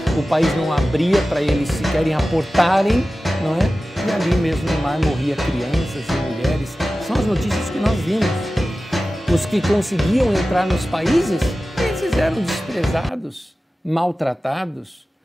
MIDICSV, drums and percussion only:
0, 0, Header, 1, 2, 480
1, 0, Start_track
1, 0, Tempo, 354820
1, 91, Time_signature, 4, 2, 24, 8
1, 17707, End_track
2, 0, Start_track
2, 0, Title_t, "Drums"
2, 92, Note_on_c, 9, 36, 120
2, 94, Note_on_c, 9, 51, 93
2, 228, Note_off_c, 9, 36, 0
2, 229, Note_off_c, 9, 51, 0
2, 376, Note_on_c, 9, 51, 69
2, 511, Note_off_c, 9, 51, 0
2, 573, Note_on_c, 9, 38, 101
2, 573, Note_on_c, 9, 51, 74
2, 708, Note_off_c, 9, 38, 0
2, 708, Note_off_c, 9, 51, 0
2, 858, Note_on_c, 9, 51, 60
2, 993, Note_off_c, 9, 51, 0
2, 1051, Note_on_c, 9, 36, 121
2, 1052, Note_on_c, 9, 51, 80
2, 1187, Note_off_c, 9, 36, 0
2, 1187, Note_off_c, 9, 51, 0
2, 1335, Note_on_c, 9, 51, 65
2, 1470, Note_off_c, 9, 51, 0
2, 1529, Note_on_c, 9, 38, 114
2, 1529, Note_on_c, 9, 51, 88
2, 1664, Note_off_c, 9, 38, 0
2, 1664, Note_off_c, 9, 51, 0
2, 1814, Note_on_c, 9, 38, 34
2, 1814, Note_on_c, 9, 51, 68
2, 1949, Note_off_c, 9, 38, 0
2, 1949, Note_off_c, 9, 51, 0
2, 2004, Note_on_c, 9, 51, 85
2, 2009, Note_on_c, 9, 36, 127
2, 2140, Note_off_c, 9, 51, 0
2, 2144, Note_off_c, 9, 36, 0
2, 2292, Note_on_c, 9, 36, 94
2, 2294, Note_on_c, 9, 51, 68
2, 2427, Note_off_c, 9, 36, 0
2, 2429, Note_off_c, 9, 51, 0
2, 2489, Note_on_c, 9, 38, 109
2, 2489, Note_on_c, 9, 51, 75
2, 2624, Note_off_c, 9, 38, 0
2, 2624, Note_off_c, 9, 51, 0
2, 2770, Note_on_c, 9, 51, 60
2, 2905, Note_off_c, 9, 51, 0
2, 2966, Note_on_c, 9, 36, 127
2, 2967, Note_on_c, 9, 51, 95
2, 3101, Note_off_c, 9, 36, 0
2, 3102, Note_off_c, 9, 51, 0
2, 3247, Note_on_c, 9, 51, 76
2, 3383, Note_off_c, 9, 51, 0
2, 3440, Note_on_c, 9, 38, 110
2, 3440, Note_on_c, 9, 51, 86
2, 3575, Note_off_c, 9, 38, 0
2, 3575, Note_off_c, 9, 51, 0
2, 3726, Note_on_c, 9, 38, 34
2, 3726, Note_on_c, 9, 51, 63
2, 3861, Note_off_c, 9, 38, 0
2, 3861, Note_off_c, 9, 51, 0
2, 3919, Note_on_c, 9, 51, 89
2, 3922, Note_on_c, 9, 36, 116
2, 4055, Note_off_c, 9, 51, 0
2, 4057, Note_off_c, 9, 36, 0
2, 4198, Note_on_c, 9, 51, 71
2, 4334, Note_off_c, 9, 51, 0
2, 4396, Note_on_c, 9, 38, 98
2, 4396, Note_on_c, 9, 51, 82
2, 4531, Note_off_c, 9, 38, 0
2, 4531, Note_off_c, 9, 51, 0
2, 4682, Note_on_c, 9, 51, 65
2, 4817, Note_off_c, 9, 51, 0
2, 4875, Note_on_c, 9, 51, 87
2, 4879, Note_on_c, 9, 36, 123
2, 5011, Note_off_c, 9, 51, 0
2, 5015, Note_off_c, 9, 36, 0
2, 5156, Note_on_c, 9, 51, 70
2, 5291, Note_off_c, 9, 51, 0
2, 5357, Note_on_c, 9, 38, 66
2, 5492, Note_off_c, 9, 38, 0
2, 5516, Note_on_c, 9, 38, 79
2, 5651, Note_off_c, 9, 38, 0
2, 5676, Note_on_c, 9, 38, 101
2, 5812, Note_off_c, 9, 38, 0
2, 5836, Note_on_c, 9, 51, 83
2, 5838, Note_on_c, 9, 36, 118
2, 5971, Note_off_c, 9, 51, 0
2, 5973, Note_off_c, 9, 36, 0
2, 6121, Note_on_c, 9, 36, 84
2, 6121, Note_on_c, 9, 51, 71
2, 6256, Note_off_c, 9, 36, 0
2, 6257, Note_off_c, 9, 51, 0
2, 6315, Note_on_c, 9, 38, 104
2, 6315, Note_on_c, 9, 51, 82
2, 6451, Note_off_c, 9, 38, 0
2, 6451, Note_off_c, 9, 51, 0
2, 6604, Note_on_c, 9, 51, 61
2, 6739, Note_off_c, 9, 51, 0
2, 6800, Note_on_c, 9, 36, 127
2, 6800, Note_on_c, 9, 51, 94
2, 6935, Note_off_c, 9, 36, 0
2, 6936, Note_off_c, 9, 51, 0
2, 7083, Note_on_c, 9, 51, 65
2, 7219, Note_off_c, 9, 51, 0
2, 7279, Note_on_c, 9, 38, 115
2, 7279, Note_on_c, 9, 51, 89
2, 7414, Note_off_c, 9, 38, 0
2, 7414, Note_off_c, 9, 51, 0
2, 7563, Note_on_c, 9, 38, 33
2, 7563, Note_on_c, 9, 51, 72
2, 7699, Note_off_c, 9, 38, 0
2, 7699, Note_off_c, 9, 51, 0
2, 7760, Note_on_c, 9, 36, 108
2, 7763, Note_on_c, 9, 51, 87
2, 7895, Note_off_c, 9, 36, 0
2, 7898, Note_off_c, 9, 51, 0
2, 8042, Note_on_c, 9, 51, 71
2, 8178, Note_off_c, 9, 51, 0
2, 8235, Note_on_c, 9, 38, 97
2, 8235, Note_on_c, 9, 51, 66
2, 8370, Note_off_c, 9, 38, 0
2, 8370, Note_off_c, 9, 51, 0
2, 8520, Note_on_c, 9, 51, 60
2, 8655, Note_off_c, 9, 51, 0
2, 8716, Note_on_c, 9, 51, 84
2, 8718, Note_on_c, 9, 36, 111
2, 8851, Note_off_c, 9, 51, 0
2, 8853, Note_off_c, 9, 36, 0
2, 8999, Note_on_c, 9, 51, 59
2, 9135, Note_off_c, 9, 51, 0
2, 9198, Note_on_c, 9, 38, 102
2, 9198, Note_on_c, 9, 51, 86
2, 9334, Note_off_c, 9, 38, 0
2, 9334, Note_off_c, 9, 51, 0
2, 9482, Note_on_c, 9, 38, 33
2, 9482, Note_on_c, 9, 51, 61
2, 9618, Note_off_c, 9, 38, 0
2, 9618, Note_off_c, 9, 51, 0
2, 9675, Note_on_c, 9, 51, 89
2, 9676, Note_on_c, 9, 36, 112
2, 9810, Note_off_c, 9, 51, 0
2, 9812, Note_off_c, 9, 36, 0
2, 9955, Note_on_c, 9, 51, 57
2, 9957, Note_on_c, 9, 36, 87
2, 10090, Note_off_c, 9, 51, 0
2, 10092, Note_off_c, 9, 36, 0
2, 10153, Note_on_c, 9, 38, 94
2, 10153, Note_on_c, 9, 51, 85
2, 10289, Note_off_c, 9, 38, 0
2, 10289, Note_off_c, 9, 51, 0
2, 10438, Note_on_c, 9, 51, 64
2, 10573, Note_off_c, 9, 51, 0
2, 10630, Note_on_c, 9, 51, 99
2, 10633, Note_on_c, 9, 36, 124
2, 10765, Note_off_c, 9, 51, 0
2, 10768, Note_off_c, 9, 36, 0
2, 10917, Note_on_c, 9, 51, 71
2, 11052, Note_off_c, 9, 51, 0
2, 11113, Note_on_c, 9, 38, 115
2, 11113, Note_on_c, 9, 51, 92
2, 11248, Note_off_c, 9, 38, 0
2, 11248, Note_off_c, 9, 51, 0
2, 11396, Note_on_c, 9, 38, 34
2, 11396, Note_on_c, 9, 51, 70
2, 11531, Note_off_c, 9, 38, 0
2, 11531, Note_off_c, 9, 51, 0
2, 11592, Note_on_c, 9, 36, 113
2, 11594, Note_on_c, 9, 51, 93
2, 11728, Note_off_c, 9, 36, 0
2, 11729, Note_off_c, 9, 51, 0
2, 11873, Note_on_c, 9, 51, 70
2, 12008, Note_off_c, 9, 51, 0
2, 12074, Note_on_c, 9, 38, 114
2, 12074, Note_on_c, 9, 51, 79
2, 12209, Note_off_c, 9, 38, 0
2, 12209, Note_off_c, 9, 51, 0
2, 12358, Note_on_c, 9, 51, 63
2, 12494, Note_off_c, 9, 51, 0
2, 12554, Note_on_c, 9, 36, 105
2, 12556, Note_on_c, 9, 51, 96
2, 12690, Note_off_c, 9, 36, 0
2, 12691, Note_off_c, 9, 51, 0
2, 12840, Note_on_c, 9, 51, 65
2, 12976, Note_off_c, 9, 51, 0
2, 13035, Note_on_c, 9, 38, 113
2, 13035, Note_on_c, 9, 51, 72
2, 13171, Note_off_c, 9, 38, 0
2, 13171, Note_off_c, 9, 51, 0
2, 13319, Note_on_c, 9, 51, 57
2, 13455, Note_off_c, 9, 51, 0
2, 13515, Note_on_c, 9, 51, 83
2, 13518, Note_on_c, 9, 36, 117
2, 13650, Note_off_c, 9, 51, 0
2, 13653, Note_off_c, 9, 36, 0
2, 13797, Note_on_c, 9, 51, 64
2, 13800, Note_on_c, 9, 36, 86
2, 13932, Note_off_c, 9, 51, 0
2, 13936, Note_off_c, 9, 36, 0
2, 13996, Note_on_c, 9, 38, 88
2, 13996, Note_on_c, 9, 51, 83
2, 14132, Note_off_c, 9, 38, 0
2, 14132, Note_off_c, 9, 51, 0
2, 14280, Note_on_c, 9, 51, 62
2, 14415, Note_off_c, 9, 51, 0
2, 14477, Note_on_c, 9, 51, 89
2, 14479, Note_on_c, 9, 36, 114
2, 14613, Note_off_c, 9, 51, 0
2, 14614, Note_off_c, 9, 36, 0
2, 14763, Note_on_c, 9, 51, 63
2, 14899, Note_off_c, 9, 51, 0
2, 14958, Note_on_c, 9, 38, 109
2, 14958, Note_on_c, 9, 51, 86
2, 15093, Note_off_c, 9, 38, 0
2, 15093, Note_off_c, 9, 51, 0
2, 15244, Note_on_c, 9, 51, 72
2, 15380, Note_off_c, 9, 51, 0
2, 15443, Note_on_c, 9, 51, 102
2, 15444, Note_on_c, 9, 36, 124
2, 15578, Note_off_c, 9, 51, 0
2, 15579, Note_off_c, 9, 36, 0
2, 15725, Note_on_c, 9, 51, 69
2, 15860, Note_off_c, 9, 51, 0
2, 15926, Note_on_c, 9, 38, 105
2, 15926, Note_on_c, 9, 51, 78
2, 16061, Note_off_c, 9, 38, 0
2, 16061, Note_off_c, 9, 51, 0
2, 16208, Note_on_c, 9, 51, 67
2, 16344, Note_off_c, 9, 51, 0
2, 16406, Note_on_c, 9, 36, 127
2, 16407, Note_on_c, 9, 51, 98
2, 16541, Note_off_c, 9, 36, 0
2, 16542, Note_off_c, 9, 51, 0
2, 16686, Note_on_c, 9, 51, 68
2, 16822, Note_off_c, 9, 51, 0
2, 16885, Note_on_c, 9, 38, 113
2, 16885, Note_on_c, 9, 51, 88
2, 17020, Note_off_c, 9, 38, 0
2, 17020, Note_off_c, 9, 51, 0
2, 17171, Note_on_c, 9, 38, 34
2, 17171, Note_on_c, 9, 51, 62
2, 17306, Note_off_c, 9, 38, 0
2, 17306, Note_off_c, 9, 51, 0
2, 17364, Note_on_c, 9, 51, 82
2, 17367, Note_on_c, 9, 36, 119
2, 17499, Note_off_c, 9, 51, 0
2, 17502, Note_off_c, 9, 36, 0
2, 17646, Note_on_c, 9, 51, 67
2, 17650, Note_on_c, 9, 36, 75
2, 17707, Note_off_c, 9, 36, 0
2, 17707, Note_off_c, 9, 51, 0
2, 17707, End_track
0, 0, End_of_file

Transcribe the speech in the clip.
O país não abria para eles se querem aportarem, não é? e ali mesmo no mar morria crianças e mulheres. São as notícias que nós vimos. Os que conseguiam entrar nos países, esses eram desprezados, maltratados,